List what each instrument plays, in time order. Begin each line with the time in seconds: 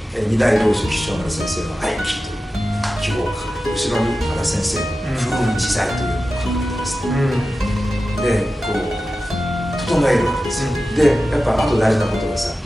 0.56 mandolin G#4
0.76 mandolin B4
0.83 upright bass D#2, nylon-string guitar D#3, mandolin A#4
1.39 nylon-string guitar D#4 F4 F#4, mandolin D#5
1.84 mandolin F5
1.97 nylon-string guitar D#4 F#4, mandolin F#5
2.53 upright bass G#1, nylon-string guitar G#3, mandolin F5
2.96 mandolin D#5
3.09 nylon-string guitar D#4 G#4 B4, mandolin B4
3.19 mandolin B4
3.26 mandolin B4
3.33 mandolin B4
3.41 mandolin B4
3.47 mandolin B4
3.56 mandolin B4
3.65 nylon-string guitar D#4 G#4 B4, mandolin G#4
3.95 mandolin G#4
4.21 upright bass D#2, nylon-string guitar D#3, mandolin A#4
4.76 nylon-string guitar D#4 F#4 A#4, mandolin D#5
5.18 mandolin F5
5.31 nylon-string guitar D#4 F#4 A#4, mandolin F#5
5.38 mandolin F#5
5.47 mandolin F#5
5.55 mandolin F#5
5.63 mandolin F#5
5.70 mandolin F#5
5.78 mandolin F#5
5.88 upright bass B1, nylon-string guitar B2, mandolin F5
6.31 mandolin D#5
6.44 nylon-string guitar B3 D#4 F#4, mandolin B4
6.55 mandolin B4
6.62 mandolin B4
6.71 mandolin B4
6.78 mandolin B4
6.85 mandolin B4
6.92 mandolin B4
7.03 nylon-string guitar B3 D#4 F#4, mandolin G#4
7.32 mandolin A#4
7.60 upright bass G#1, nylon-string guitar G#3, mandolin C5
7.67 mandolin C5
7.76 mandolin C5
7.84 mandolin C5
7.91 mandolin C5
7.99 mandolin C5
8.08 mandolin C5
8.17 nylon-string guitar D#4 G#4 C5, mandolin D#5
8.62 mandolin F5
8.74 nylon-string guitar D#4 G#4 C5, mandolin F#5
8.83 mandolin F#5
8.91 mandolin F#5
8.99 mandolin F#5
9.07 mandolin F#5
9.13 mandolin F#5
9.20 mandolin F#5
9.30 upright bass F1, nylon-string guitar F3, mandolin F5
9.73 mandolin D#5
9.87 nylon-string guitar F4 G#4 B4, mandolin B4
9.95 mandolin B4
10.03 mandolin B4
10.11 mandolin B4
10.20 mandolin B4
10.26 mandolin B4
10.34 mandolin B4
10.44 nylon-string guitar F4 G#4 B4, mandolin G#4
10.75 mandolin G#4
11.01 upright bass A#1, nylon-string guitar A#3, mandolin A#4
11.57 nylon-string guitar F4 A#4 D5, mandolin D5
12.00 mandolin D#5
12.13 nylon-string guitar F4 A#4 D5, mandolin F5